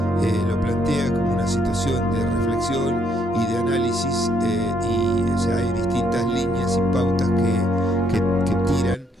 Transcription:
Already playing: double bass section F#1, ambient pad F#3 A#3 D#4 F4 A#4
3.14 double bass section F#1, synth drone F#3 C#4
3.36 ambient pad A#3
4.50 ambient pad C#4
4.67 ambient pad A#4

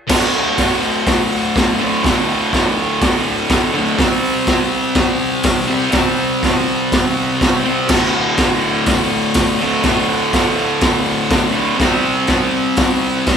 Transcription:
0.07 distorted electric guitar D2 A2, kick, snare, crash
0.13 distorted electric guitar D3
0.58 kick, snare, open hi-hat
1.07 kick, snare, open hi-hat
1.56 kick, snare, open hi-hat
1.79 distorted electric guitar A2 D3
1.84 distorted electric guitar D2
2.02 distorted electric guitar D2 A2, kick, snare, open hi-hat
2.08 distorted electric guitar D3
2.53 kick, snare, open hi-hat
3.01 kick, snare, open hi-hat
3.49 kick, snare, open hi-hat
3.74 distorted electric guitar A2 D3
3.80 distorted electric guitar D2
3.97 distorted electric guitar C3 G3, kick, snare, open hi-hat
4.03 distorted electric guitar C4
4.47 kick, snare, open hi-hat
4.95 kick, snare, open hi-hat
5.43 kick, snare, open hi-hat
5.68 distorted electric guitar G3 C4
5.72 distorted electric guitar C3
5.90 distorted electric guitar C3 G3, kick, snare, open hi-hat
5.96 distorted electric guitar C4
6.43 kick, snare, open hi-hat
6.92 kick, snare, open hi-hat
7.41 kick, snare, open hi-hat
7.64 distorted electric guitar G3 C4
7.68 distorted electric guitar C3
7.88 distorted electric guitar D2 A2, kick, snare, crash
7.92 distorted electric guitar D3
8.37 kick, snare, open hi-hat
8.86 kick, snare, open hi-hat
9.34 kick, snare, open hi-hat
9.60 distorted electric guitar A2 D3
9.65 distorted electric guitar D2
9.83 distorted electric guitar D2 A2, kick, snare, open hi-hat
9.88 distorted electric guitar D3
10.33 kick, snare, open hi-hat
10.81 kick, snare, open hi-hat
11.30 kick, snare, open hi-hat
11.52 distorted electric guitar A2 D3
11.58 distorted electric guitar D2
11.75 distorted electric guitar C3 G3
11.80 distorted electric guitar C4, kick, snare, open hi-hat
12.27 kick, snare, open hi-hat
12.76 kick, snare, open hi-hat
13.26 kick, snare, open hi-hat

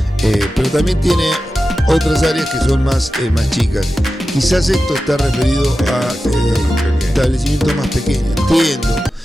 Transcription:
Already playing: detuned saw bass G1, string machine F4 G4 A#4 D5
0.19 open hi-hat
0.34 detuned saw bass D2, synth stab G3 A#3 D4 F4 A#4, kick, closed hi-hat
0.42 synth stab G3 A#3 D4 F4 A#4, clap, closed hi-hat
0.56 snare
0.65 snare, open hi-hat
0.79 detuned saw bass G1, synth stab G3 A#3 D4 F4 A#4, closed hi-hat
0.87 closed hi-hat
1.10 detuned saw bass G2, synth stab G3 A#3 D4 F4 A#4, digital synth lead C5, kick, open hi-hat
1.33 clap, closed hi-hat
1.55 detuned saw bass F1, digital synth lead F5, open hi-hat
1.70 snare, closed hi-hat
1.78 detuned saw bass C2, string machine D#4 G4, digital synth lead G5, kick, closed hi-hat
1.93 digital synth lead G5
2.01 digital synth lead F5, open hi-hat
2.15 detuned saw bass G1, synth stab A#3 C4 D#4 G4 D5, kick, closed hi-hat
2.23 synth stab A#3 C4 D#4 G4 D5, clap, closed hi-hat
2.38 snare, open hi-hat
2.46 open hi-hat
2.61 detuned saw bass C2, synth stab A#3 C4 D#4 G4 C5, closed hi-hat
2.69 closed hi-hat
2.92 kick, open hi-hat
3.15 clap, closed hi-hat
3.29 detuned saw bass D#2
3.37 detuned saw bass C2, open hi-hat
3.52 snare, closed hi-hat
3.60 detuned saw bass F1, string machine C4 G#4, kick, closed hi-hat
3.83 open hi-hat
3.97 detuned saw bass C2, synth stab G#3 C4 D#4 F4 C5, kick, closed hi-hat
4.05 synth stab G#3 C4 D#4 F4 C5, clap, closed hi-hat
4.20 snare
4.28 snare, open hi-hat
4.43 detuned saw bass F1, synth stab G#3 C4 D#4 F4 C5, closed hi-hat
4.51 closed hi-hat
4.74 detuned saw bass F2, synth stab G#3 C4 D#4 F4 C5, digital synth lead C5, kick, open hi-hat
4.96 clap, closed hi-hat
5.19 detuned saw bass A#1, string machine C4 F4 D5, digital synth lead F5, open hi-hat
5.34 snare, closed hi-hat
5.42 detuned saw bass A#1, digital synth lead D5, kick, closed hi-hat
5.64 open hi-hat
5.79 detuned saw bass F2, synth stab G#3 C4 D4 F4 C5, kick, closed hi-hat
5.87 synth stab G#3 C4 D4 F4 C5, clap, closed hi-hat
6.02 snare, open hi-hat
6.10 open hi-hat
6.25 detuned saw bass A#1, synth stab G#3 C4 D4 F4 A#4, closed hi-hat
6.33 digital synth lead A#4, closed hi-hat
6.55 detuned saw bass D2, kick, open hi-hat
6.70 synth stab G#3 C4 D4 F4 A#4, digital synth lead F4
6.78 digital synth lead F4, clap, closed hi-hat
7.01 detuned saw bass G1, string machine A#3 G4, open hi-hat
7.16 snare, closed hi-hat
7.24 detuned saw bass G1, kick, closed hi-hat
7.46 open hi-hat
7.61 detuned saw bass D2, synth stab G3 A#3 D4 F4 A#4, kick, closed hi-hat
7.69 synth stab G3 A#3 D4 F4, clap, closed hi-hat
7.84 snare
7.92 open hi-hat
8.06 detuned saw bass G1, synth stab G3 A#3 D4 F4 A#4, closed hi-hat
8.14 closed hi-hat
8.37 detuned saw bass G2, synth stab G3 A#3 D4 F4 A#4, digital synth lead C5, kick, open hi-hat
8.60 clap, closed hi-hat
8.83 detuned saw bass F1, digital synth lead F5, open hi-hat
8.97 snare, closed hi-hat
9.05 detuned saw bass C2, string machine D#4, digital synth lead G5, kick, closed hi-hat

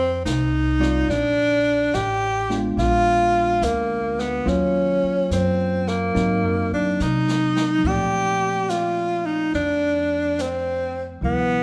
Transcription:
Already playing: upright bass F2, tenor saxophone C4
0.26 upright bass C2, tenor saxophone D#4, snare, hi-hat pedal
0.80 tine electric piano G3 C4 F4 D5, snare
1.09 upright bass A#1, tenor saxophone D4, brush sweep, snare
1.94 upright bass A1, tenor saxophone G4, snare, hi-hat pedal
2.50 tine electric piano G#3 B3 D4 F4, snare
2.77 upright bass A#1, tenor saxophone F4, brush sweep, snare
3.62 upright bass D2, tenor saxophone A#3, snare, hi-hat pedal
4.19 tenor saxophone B3, snare
4.45 upright bass D#2, tine electric piano F#3 A#3 C#4 F4, tenor saxophone C#4, brush sweep, snare
5.03 muted upright bass stroke
5.31 upright bass F#2, tenor saxophone C4, snare, hi-hat pedal
5.87 tenor saxophone A#3, snare
6.15 upright bass G#2, tine electric piano F#3 A#3 C4 D#4, brush sweep, snare
6.44 upright bass F#2
6.72 upright bass D#2, tenor saxophone D4
7.00 upright bass C3, tenor saxophone D#4, snare, hi-hat pedal
7.28 snare
7.56 snare
7.79 tine electric piano F3
7.83 upright bass A#2, tine electric piano A3 C4, brush sweep, kick, ride
7.87 tenor saxophone G4, tine electric piano D5
8.69 tenor saxophone F4, snare, hi-hat pedal
9.26 tenor saxophone D#4
9.53 upright bass F2, tenor saxophone D4, brush sweep, snare
10.39 tenor saxophone C4, snare, hi-hat pedal
11.21 upright bass D2, tine electric piano C3 F3 G3 E4, tenor saxophone B3, brush sweep

